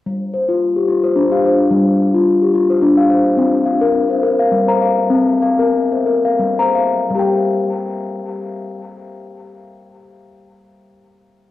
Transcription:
0.06 0.34 G3 medium
0.34 0.76 C5 soft
0.49 0.76 F4 medium
0.76 1.16 G4 soft
0.88 1.16 F4 medium
1.04 1.43 C5 medium
1.16 1.63 D4 medium
1.32 1.72 G4 soft
1.32 1.59 F5 medium
1.44 1.87 C5 medium
1.71 2.65 G3 medium
2.14 2.42 F4 medium
2.42 2.83 G4 soft
2.54 2.82 F4 medium
2.70 3.09 C5 medium
2.82 3.29 D4 medium
2.97 3.38 G4 soft
2.97 3.25 F5 medium
3.10 3.53 C5 soft
3.37 4.34 C4 medium
3.66 4.09 F5 medium
3.81 4.10 A#4 medium
4.10 4.52 C5 medium
4.23 4.51 A#4 medium
4.39 4.80 F5 medium
4.52 5.02 G3 medium
4.68 5.11 C5 soft
4.68 4.98 A#5 medium
4.81 5.28 F5 medium
5.10 6.20 C4 medium
5.42 5.91 F5 medium
5.59 5.91 A#4 medium
5.92 6.40 C5 soft
6.06 6.39 A#4 medium
6.25 6.74 F5 medium
6.39 7.00 G3 medium
6.59 7.11 C5 soft
6.59 6.94 A#5 medium
6.75 7.31 F5 medium
7.10 11.06 G3 medium
7.15 11.15 G4 medium
7.15 11.19 G5 medium

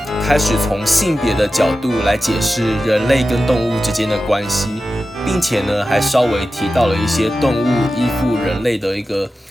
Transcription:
0.05 0.68 G#1 medium
0.05 0.68 G#2 medium
0.05 0.21 G#4 medium
0.05 0.28 E5 medium
0.24 0.40 A4 medium
0.42 0.65 B4 medium
0.42 0.65 D5 medium
0.79 1.01 G#1 medium
0.79 1.01 G#2 medium
0.79 1.01 E4 medium
0.79 0.94 B4 medium
0.97 1.12 C5 medium
1.15 1.38 B1 medium
1.15 1.37 B2 medium
1.15 1.37 G#4 medium
1.15 1.31 D5 medium
1.32 1.48 E5 medium
1.51 1.73 C2 medium
1.51 1.74 C3 medium
1.51 1.74 A4 medium
1.51 1.74 C5 medium
1.88 2.10 B1 medium
1.88 2.10 B2 medium
1.88 2.11 B4 medium
1.88 2.10 D5 medium
2.23 2.45 A1 medium
2.23 2.46 A2 medium
2.23 2.85 C5 medium
2.23 2.38 E5 medium
2.41 2.56 F5 medium
2.59 2.81 G1 medium
2.59 2.81 G2 medium
2.59 2.75 E5 medium
2.77 2.93 D5 medium
2.95 3.58 B1 medium
2.95 3.58 B2 soft
2.95 3.18 B4 medium
2.95 4.20 D#5 medium
3.31 3.54 A4 medium
3.68 3.91 A1 medium
3.68 3.91 A2 medium
3.68 3.91 B4 medium
4.05 4.27 F#1 medium
4.05 4.27 F#2 soft
4.05 4.27 C5 medium
4.41 4.63 G1 medium
4.41 4.63 G2 medium
4.41 4.64 B4 medium
4.41 5.65 E5 medium
4.79 5.01 A1 soft
4.79 5.00 A2 medium
4.79 5.00 A4 medium
5.13 5.36 B1 medium
5.13 5.35 B2 medium
5.13 5.36 G4 medium
5.48 5.71 C2 medium
5.48 5.71 C3 medium
5.48 5.71 A4 medium
5.85 6.07 C#2 medium
5.85 6.07 C#3 medium
5.85 6.07 G4 medium
5.85 6.07 G5 medium
6.20 6.42 D2 medium
6.20 6.42 D3 medium
6.20 6.42 A4 medium
6.20 6.42 F5 medium
6.56 7.18 E2 medium
6.56 7.17 E3 medium
6.56 6.71 G4 medium
6.56 6.78 G5 medium
6.75 6.90 F4 medium
6.92 7.08 E4 medium
6.92 7.14 A5 medium
7.10 8.47 D4 medium
7.29 7.51 D2 medium
7.29 7.51 D3 medium
7.29 7.51 G5 medium
7.64 7.86 C2 medium
7.64 7.86 C3 medium
7.64 7.86 F5 medium
8.00 8.21 B1 medium
8.00 8.21 B2 medium
8.00 8.21 E5 medium
8.34 8.57 A1 medium
8.34 8.56 A2 medium
8.34 8.56 F5 medium

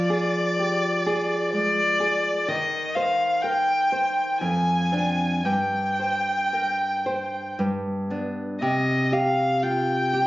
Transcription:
0.00 2.45 F3 medium
0.00 1.52 D5 medium
0.10 0.87 G#4 soft
0.59 1.07 G4 soft
1.06 1.82 G#4 medium
1.52 2.29 G#3 medium
1.52 2.50 D5 medium
2.00 2.48 G#4 medium
2.48 4.38 D#3 medium
2.48 2.97 D#5 medium
2.96 3.73 C5 soft
2.96 3.43 F5 medium
3.42 3.92 A#4 soft
3.42 4.40 G5 medium
3.92 4.42 C5 soft
4.40 5.42 F2 medium
4.40 5.47 G#5 medium
4.92 5.41 C4 soft
4.92 5.41 D4 soft
5.45 7.54 G2 soft
5.45 7.58 G5 medium
6.00 6.85 C5 soft
6.53 7.06 A#4 soft
7.06 7.58 C5 soft
7.59 8.59 G2 soft
8.10 8.58 B3 soft
8.10 8.58 D4 soft
8.62 10.26 C3 medium
8.62 9.14 D#5 medium
9.12 9.93 G4 soft
9.12 9.64 F5 medium
9.63 10.13 F4 soft
9.63 10.26 G5 medium
10.13 10.26 G4 soft

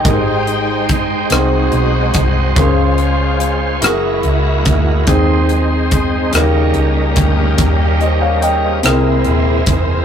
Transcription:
0.00 2.53 D#4 medium
0.00 1.30 D#4 medium
0.00 0.11 A#4 medium
0.00 0.25 D#5 soft
0.00 0.25 G5 medium
0.00 1.30 G5 medium
0.04 1.27 G#1 medium
0.04 1.27 G#2 medium
0.04 1.31 G#3 medium
0.04 3.79 G#3 medium
0.04 1.30 D#4 medium
0.04 1.31 G4 medium
0.04 1.31 G#4 medium
0.04 0.12 A#4 soft
0.04 3.79 C5 medium
0.04 1.29 G5 medium
0.04 kick medium
0.04 closed hi-hat medium
0.10 1.31 C5 medium
0.10 1.32 C5 medium
0.47 closed hi-hat soft
0.89 kick medium
0.89 closed hi-hat soft
1.30 1.69 C2 medium
1.30 2.54 G#3 medium
1.30 2.53 C4 medium
1.30 2.57 D#4 medium
1.30 2.57 F#4 soft
1.30 2.56 F#4 medium
1.30 2.58 F#4 medium
1.30 2.55 G#4 soft
1.30 2.54 C5 medium
1.30 2.58 C5 medium
1.30 cross-stick loud
1.30 closed hi-hat medium
1.72 2.11 B1 medium
1.72 closed hi-hat soft
2.14 2.53 C2 medium
2.14 kick medium
2.14 closed hi-hat medium
2.55 3.78 C#2 medium
2.55 3.78 C#3 medium
2.55 3.81 G#3 medium
2.55 3.82 C#4 medium
2.55 3.81 C#4 medium
2.55 3.81 F4 medium
2.55 3.82 F4 medium
2.55 3.81 G#4 medium
2.55 2.64 A#4 medium
2.55 3.82 C5 medium
2.55 kick medium
2.55 closed hi-hat medium
2.64 3.86 C5 medium
2.98 closed hi-hat soft
3.40 closed hi-hat medium
3.81 4.21 F#1 medium
3.81 5.05 G#3 medium
3.81 5.06 G#3 medium
3.81 5.06 A#3 medium
3.81 5.07 E4 medium
3.81 5.06 E4 medium
3.81 5.08 E4 medium
3.81 5.06 F#4 medium
3.81 5.07 F#4 medium
3.81 5.08 F#4 medium
3.81 5.07 G#4 medium
3.81 5.08 A#4 medium
3.81 cross-stick loud
3.81 closed hi-hat medium
4.23 4.62 C#2 medium
4.23 closed hi-hat soft
4.65 5.04 D2 medium
4.65 kick medium
4.65 closed hi-hat medium
5.06 6.29 D#2 medium
5.06 6.30 D#3 medium
5.06 6.31 G#3 medium
5.06 6.33 G#3 medium
5.06 6.31 C4 medium
5.06 6.33 C4 medium
5.06 8.80 D#4 medium
5.06 6.31 D#4 medium
5.06 6.32 D#4 medium
5.06 6.31 G#4 medium
5.06 6.34 G#4 medium
5.06 6.33 C5 medium
5.06 6.34 C5 medium
5.06 kick medium
5.06 closed hi-hat medium
5.49 closed hi-hat soft
5.91 kick medium
5.91 closed hi-hat medium
6.31 6.72 D#2 medium
6.31 7.55 C#3 medium
6.31 8.80 G3 medium
6.31 8.81 A#3 medium
6.31 8.79 C#4 medium
6.31 8.81 C#4 medium
6.31 8.80 C#4 medium
6.31 8.80 D#4 medium
6.31 6.40 F#4 soft
6.31 8.81 G4 medium
6.31 8.80 A#4 medium
6.31 cross-stick loud
6.31 closed hi-hat medium
6.36 8.81 A#4 medium
6.41 8.84 G4 medium
6.74 7.13 C#2 medium
6.74 closed hi-hat soft
7.16 7.55 D2 medium
7.16 kick medium
7.16 closed hi-hat medium
7.58 8.80 D#2 medium
7.58 kick medium
7.58 closed hi-hat medium
8.01 8.21 C5 soft
8.01 8.21 D#5 medium
8.01 closed hi-hat soft
8.22 8.42 C#5 soft
8.22 8.41 F5 medium
8.41 8.62 D#5 medium
8.41 8.62 G5 medium
8.41 closed hi-hat medium
8.63 9.04 C5 soft
8.63 9.03 D#5 medium
8.83 9.23 C2 medium
8.83 10.04 C3 medium
8.83 10.04 G#3 medium
8.83 10.04 A#3 medium
8.83 10.04 C4 medium
8.83 8.90 D#4 soft
8.83 10.04 E4 soft
8.83 10.04 E4 medium
8.83 10.04 G#4 medium
8.83 10.04 A#4 medium
8.83 10.04 C5 medium
8.83 cross-stick loud
8.83 closed hi-hat medium
8.90 10.04 E4 medium
9.24 9.64 D#1 medium
9.24 closed hi-hat soft
9.66 10.04 E1 medium
9.66 kick medium
9.66 closed hi-hat medium

